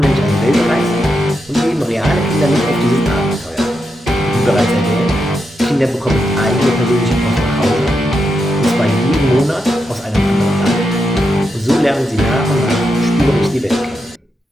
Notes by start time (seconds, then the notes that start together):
0.03 G1 G2 D3 G3, kick, open hi-hat
0.28 open hi-hat
0.53 A#1 A#2 F3 A#3, snare, open hi-hat
0.79 open hi-hat
1.02 G1 G2 D3 G3, kick, open hi-hat
1.29 open hi-hat
1.54 snare, open hi-hat
1.80 open hi-hat
2.04 G1 G2 D3 G3, kick, open hi-hat
2.30 open hi-hat
2.54 A#1 A#2 F3 A#3, snare, open hi-hat
2.80 open hi-hat
3.05 G1 G2 D3 G3, kick, open hi-hat
3.31 open hi-hat
3.57 snare, open hi-hat
3.82 open hi-hat
4.07 G1 G2 D3 G3, kick, open hi-hat
4.33 open hi-hat
4.57 A#1 A#2 F3 A#3, snare, open hi-hat
4.84 open hi-hat
5.09 G1 G2 D3 G3, kick, open hi-hat
5.34 open hi-hat
5.59 snare, open hi-hat
5.85 open hi-hat
6.08 G1 G2 D3 G3, kick, open hi-hat
6.36 open hi-hat
6.57 A#1 A#2 F3 A#3
6.61 snare, open hi-hat
6.86 open hi-hat
7.10 A#1 A#2 F3 A#3, kick, open hi-hat
7.35 D2 D3 A3 D4, kick, open hi-hat
7.61 G1 G2 D3 G3, snare, open hi-hat
7.87 D2 D3 A3 D4, kick, open hi-hat
8.12 G1 G2 D3 G3, kick, open hi-hat
8.39 open hi-hat
8.63 A#1 A#2 F3 A#3, snare, open hi-hat
8.88 open hi-hat
9.12 G1 G2 D3 G3, kick, open hi-hat
9.39 open hi-hat
9.65 snare, open hi-hat
9.90 open hi-hat
10.14 G1 G2 D3 G3, kick, open hi-hat
10.40 open hi-hat
10.65 A#1 A#2 F3 A#3, snare, open hi-hat
10.91 open hi-hat
11.15 G1 G2 D3 G3, kick, open hi-hat
11.42 open hi-hat
11.68 snare, open hi-hat
11.94 open hi-hat
12.18 G1 G2 D3 G3, kick, open hi-hat
12.45 open hi-hat
12.68 A#1 A#2 F3 A#3, snare, open hi-hat
12.95 open hi-hat
13.19 G1 G2 D3 G3, kick, open hi-hat
13.45 open hi-hat
13.69 snare, open hi-hat
13.95 open hi-hat